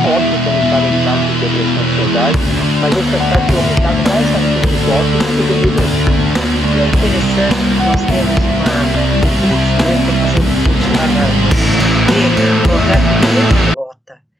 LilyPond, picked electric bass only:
\new Staff \with { instrumentName = "Picked electric bass" } { \clef bass \time 4/4 \key c \lydian \tempo 4 = 105 r1 | d,8 d,8 d,4 d,4 d,8 d,8 | d,8 d,8 d,4 d,4 d,8 d,8 | c,8 c,8 c,4 c,4 c,8 c,8 |
c,8 c,8 c,4 c,4 c,8 gis,,8 | a,,8 a,,8 a,,8 a,8 e,8 a,,8 a,8 a,,8 | }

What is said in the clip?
Óbvio que aumentaram as taxas de depressão e ansiedade, mas essas taxas aumentaram mais ainda no jovem do que no idoso. E é interessante que nós temos uma, um curso, né? Estou fazendo um curso lá na, na GV com a Gabriela Lota,